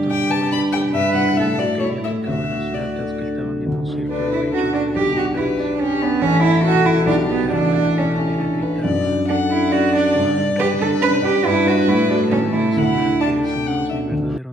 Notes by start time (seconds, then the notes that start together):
Already playing: G2 D3 G4
0.08 D4 G5
0.30 B4 A5
0.51 D4 B5
0.72 G3 G5
0.93 G2 B4 E5
1.15 E4 B4 F#5
1.37 A2 A4 E5
1.59 F#4 A4 D5
1.80 A2 E4 C#5
2.04 E4 A4 E5
2.27 D2 F#4 E5
2.51 A2
2.74 D4 D5
2.98 A4
3.21 D4
3.43 F#3
3.66 D2
3.89 D4
4.09 D4 A4 B4
4.32 D4 E4
4.52 C#4 F#4 A4
4.74 D4
4.95 B1 G4
5.16 D4 F#4
5.37 E4 G4 B4
5.59 D4
5.79 C#4 G4
6.02 B3 D4
6.21 A1 C#4 A4
6.43 E4
6.64 F#4 A4
6.86 E4
7.07 B1 D4 G4
7.29 B3 G4
7.51 A1 D4 A4
7.74 E4
7.95 C#4 A4
8.18 E4 G4
8.39 D4 A4
8.62 E4 B4
8.84 F#2 D5
9.07 D4
9.29 D4 A4 F#5
9.50 D4 E4
9.72 C#4 F#4 D5
9.94 D4
10.16 G2
10.38 D4
10.58 G4 B4
10.80 D4 A4
11.01 C#4 B4
11.22 D4 G4
11.45 G2 E4 B4
11.67 E4 F#4 B4
11.88 A2 E4
12.10 D4 F#4 A4
12.31 A2 C#4 A4
12.53 E4 A4
12.76 D2 E4 F#5
12.99 D4
13.20 D4 A4 A5
13.44 D4 G5
13.66 C#4 F#5
13.89 D4 E5
14.11 D2
14.34 F4